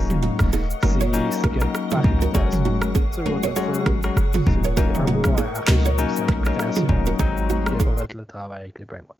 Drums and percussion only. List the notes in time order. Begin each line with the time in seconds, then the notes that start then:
0.10 mid tom, shaker
0.23 high conga
0.39 kick, cross-stick, high conga, shaker
0.53 shaker
0.70 shaker
0.83 cross-stick, high conga
1.01 shaker
1.14 shaker
1.32 shaker
1.44 kick, cross-stick, high conga
1.60 cross-stick, shaker
1.75 cross-stick, shaker
1.91 mid tom, shaker
2.04 kick, high conga, low conga
2.21 shaker
2.35 kick, low conga, shaker
2.52 mid tom, shaker
2.65 high conga
2.82 cross-stick, high conga, shaker
2.95 kick, shaker
3.13 shaker
3.26 high conga
3.43 shaker
3.56 shaker
3.74 shaker
3.86 kick, cross-stick, high conga
4.03 cross-stick, shaker
4.17 cross-stick, shaker
4.33 mid tom, shaker
4.46 kick, high conga, low conga
4.64 shaker
4.77 kick, low conga, shaker
4.95 mid tom, shaker
5.07 high conga
5.24 kick, cross-stick, high conga, shaker
5.37 shaker
5.55 shaker
5.67 cross-stick, clap, high conga
5.85 shaker
5.98 shaker
6.16 shaker
6.28 kick, cross-stick, high conga
6.45 cross-stick, shaker
6.59 cross-stick, shaker
6.75 mid tom, shaker
6.89 kick, high conga, low conga
7.06 shaker
7.19 kick, low conga, shaker
7.37 shaker
7.50 high conga, shaker
7.66 cross-stick, high conga, shaker
7.80 kick, shaker
7.98 shaker